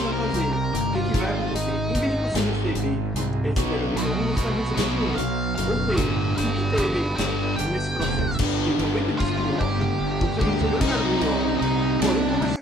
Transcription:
Already playing: fingered electric bass C2, overdriven electric guitar C3 G3 C4, clean electric guitar G3 C4 D#4 G4, lead electric guitar C5
0.12 lead electric guitar A#4
0.32 fingered electric bass C2, overdriven electric guitar C3 G3, clean electric guitar G3 C4 D#4 G4, closed hi-hat
0.53 lead electric guitar A#4
0.73 fingered electric bass G1, overdriven electric guitar C3 G3, clean electric guitar C4 D#4 G4, closed hi-hat
0.95 lead electric guitar F4
1.13 fingered electric bass G#1, overdriven electric guitar G#2 D#3 G#3, clean electric guitar G#2 D#3 G#3 C4 D#4 G#4, kick, closed hi-hat
1.53 fingered electric bass G#1, overdriven electric guitar G#2 D#3, clean electric guitar G#3 C4 D#4 G#4, lead electric guitar D#4, closed hi-hat
1.94 fingered electric bass G#1, clean electric guitar G#3 C4 D#4 G#4, kick, closed hi-hat
2.34 fingered electric bass G#1, overdriven electric guitar G#2 D#3 G#3, clean electric guitar G#3 C4 D#4 G#4, snare, closed hi-hat
2.75 fingered electric bass G#1, overdriven electric guitar G#2 D#3, clean electric guitar G#3 C4 D#4 G#4, closed hi-hat
3.14 fingered electric bass C2, overdriven electric guitar G#2 D#3, clean electric guitar C4 D#4 G#4, closed hi-hat
3.19 clean electric guitar G#3
3.56 fingered electric bass B1, overdriven electric guitar B2 F#3 B3, clean electric guitar B2 F#3 B3 D#4 F#4, kick, closed hi-hat
3.95 fingered electric bass B1, overdriven electric guitar B2 F#3, clean electric guitar D#4 F#4, lead electric guitar B4 D#5, closed hi-hat
3.99 clean electric guitar B3
4.36 fingered electric bass B1, clean electric guitar F#3 B3 D#4 F#4, lead electric guitar B4 D#5, kick, closed hi-hat
4.74 fingered electric bass B1, overdriven electric guitar B2 F#3 B3, clean electric guitar B3 D#4 F#4, lead electric guitar B4 D#5, snare, closed hi-hat
5.16 fingered electric bass B1, overdriven electric guitar B2 F#3, clean electric guitar F#3 B3 D#4 F#4, lead electric guitar F5, closed hi-hat
5.55 fingered electric bass F#1, overdriven electric guitar B2 F#3, clean electric guitar B3 D#4 F#4, lead electric guitar F5, closed hi-hat
5.95 fingered electric bass G1, clean electric guitar G2 D3 G3 B3 D4 G4, overdriven electric guitar G2, lead electric guitar D5 F5, kick, closed hi-hat
6.00 overdriven electric guitar D3 G3
6.37 fingered electric bass G1, overdriven electric guitar G2 D3, clean electric guitar G3 B3 D4 G4, lead electric guitar B4 G5, closed hi-hat
6.78 fingered electric bass G1, clean electric guitar G3 B3 D4 G4, lead electric guitar B4 G5, kick, closed hi-hat
7.16 fingered electric bass G1, overdriven electric guitar G2, clean electric guitar D4 G4, lead electric guitar B4 G5, snare, closed hi-hat
7.21 overdriven electric guitar D3 G3, clean electric guitar G3 B3
7.56 fingered electric bass G1, overdriven electric guitar G2, clean electric guitar G3 B3 D4 G4, lead electric guitar G5, closed hi-hat
7.61 overdriven electric guitar D3
7.99 fingered electric bass F1, overdriven electric guitar G2 D3, clean electric guitar G3 B3 D4 G4, snare
8.19 floor tom
8.39 fingered electric bass G1, overdriven electric guitar G2 D3 G3 B3 D4, kick, crash
8.79 fingered electric bass G1, ride
9.18 fingered electric bass G1, lead electric guitar F4 F5, kick, ride
9.59 fingered electric bass G1, lead electric guitar G4 G5, kick
9.81 high tom
10.00 fingered electric bass G1
10.21 kick
10.41 fingered electric bass D2, overdriven electric guitar G2 D3 G3 B3 D4, lead electric guitar G4 G5, kick
10.61 floor tom
10.81 fingered electric bass C2, overdriven electric guitar C3 G3 C4 D#4, lead electric guitar D#4 D#5, kick, crash
11.21 fingered electric bass C2, ride
11.59 fingered electric bass C2, lead electric guitar D#4 D#5, ride
12.01 fingered electric bass C2, lead electric guitar D4 D5, snare, ride
12.41 fingered electric bass D2, ride

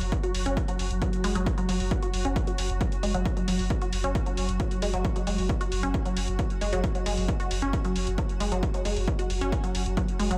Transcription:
Already playing: synth drone F#3 F#4
0.01 sub bass F#1, open hi-hat
0.12 kick, closed hi-hat
0.23 synth arpeggio sound F#4, closed hi-hat
0.34 sub bass F#1, open hi-hat
0.46 sub bass F#1, synth arpeggio sound C#4, closed hi-hat
0.57 kick, closed hi-hat
0.68 synth arpeggio sound F#3, closed hi-hat
0.79 sub bass F#1, open hi-hat
0.91 sub bass F#1, closed hi-hat
1.02 synth arpeggio sound F#3, kick, closed hi-hat
1.13 closed hi-hat
1.24 sub bass F#1, synth arpeggio sound G#3, open hi-hat
1.35 sub bass F#1, synth arpeggio sound F#3, closed hi-hat
1.46 kick, closed hi-hat
1.58 synth arpeggio sound F#3, closed hi-hat
1.69 sub bass F#1, synth arpeggio sound F#3, open hi-hat
1.80 sub bass F#1, open hi-hat
1.91 kick, closed hi-hat
2.02 synth arpeggio sound F#4, closed hi-hat
2.13 sub bass F#1, open hi-hat
2.25 sub bass F#1, synth arpeggio sound C#4, closed hi-hat
2.36 kick, closed hi-hat
2.47 synth arpeggio sound F#3, closed hi-hat
2.58 sub bass F#1, open hi-hat
2.70 sub bass F#1, closed hi-hat
2.81 synth arpeggio sound F#3, kick, closed hi-hat
2.92 closed hi-hat
3.03 sub bass F#1, synth arpeggio sound G#3, open hi-hat
3.14 sub bass F#1, synth arpeggio sound F#3, closed hi-hat
3.25 kick, closed hi-hat
3.37 synth arpeggio sound F#3, closed hi-hat
3.48 sub bass F#1, synth arpeggio sound F#3, open hi-hat
3.59 sub bass F#1, open hi-hat
3.70 kick, closed hi-hat
3.82 synth arpeggio sound F#4, closed hi-hat
3.93 sub bass F#1, open hi-hat
4.04 sub bass F#1, synth arpeggio sound C#4, closed hi-hat
4.15 kick, closed hi-hat
4.26 synth arpeggio sound F#3, closed hi-hat
4.37 sub bass F#1, open hi-hat
4.49 sub bass F#1, closed hi-hat
4.60 synth arpeggio sound F#3, kick, closed hi-hat
4.71 closed hi-hat
4.82 sub bass F#1, synth arpeggio sound G#3, open hi-hat
4.94 sub bass F#1, synth arpeggio sound F#3, closed hi-hat
5.05 kick, closed hi-hat
5.16 synth arpeggio sound F#3, closed hi-hat
5.27 sub bass F#1, synth arpeggio sound G#3, open hi-hat
5.38 sub bass F#1, open hi-hat
5.49 kick, closed hi-hat
5.61 synth arpeggio sound F#4, closed hi-hat
5.72 sub bass F#1, open hi-hat
5.83 sub bass F#1, synth arpeggio sound C#4, closed hi-hat
5.94 kick, closed hi-hat
6.05 synth arpeggio sound F#3, closed hi-hat
6.17 sub bass F#1, open hi-hat
6.28 sub bass F#1, closed hi-hat
6.39 synth arpeggio sound F#3, kick, closed hi-hat
6.50 closed hi-hat
6.61 sub bass F#1, synth arpeggio sound G#3, open hi-hat
6.73 sub bass F#1, synth arpeggio sound F#3, closed hi-hat
6.84 kick, closed hi-hat
6.95 synth arpeggio sound F#3, closed hi-hat
7.06 sub bass F#1, synth arpeggio sound G#3, open hi-hat
7.17 sub bass F#1, open hi-hat
7.28 kick, closed hi-hat
7.40 synth arpeggio sound F#4, closed hi-hat
7.51 sub bass F#1, open hi-hat
7.62 sub bass F#1, synth arpeggio sound C#4, closed hi-hat
7.73 kick, closed hi-hat
7.85 synth arpeggio sound F#3, closed hi-hat
7.96 sub bass F#1, open hi-hat
8.07 sub bass F#1, closed hi-hat
8.18 synth arpeggio sound F#3, kick, closed hi-hat
8.29 closed hi-hat
8.40 sub bass F#1, synth arpeggio sound G#3, open hi-hat
8.52 sub bass F#1, synth arpeggio sound F#3, closed hi-hat
8.63 kick, closed hi-hat
8.74 synth arpeggio sound F#3, closed hi-hat
8.85 sub bass F#1, synth arpeggio sound G#3, open hi-hat
8.96 sub bass F#1, open hi-hat
9.08 kick, closed hi-hat
9.19 synth arpeggio sound F#4, closed hi-hat
9.30 sub bass F#1, open hi-hat
9.41 sub bass F#1, synth arpeggio sound C#4, closed hi-hat
9.52 kick, closed hi-hat
9.64 synth arpeggio sound F#3, closed hi-hat
9.75 sub bass F#1, open hi-hat
9.86 sub bass F#1, closed hi-hat
9.97 synth arpeggio sound F#3, kick, closed hi-hat
10.08 closed hi-hat
10.19 sub bass F#1, synth arpeggio sound G#3, open hi-hat
10.31 sub bass F#1, synth arpeggio sound F#3, closed hi-hat

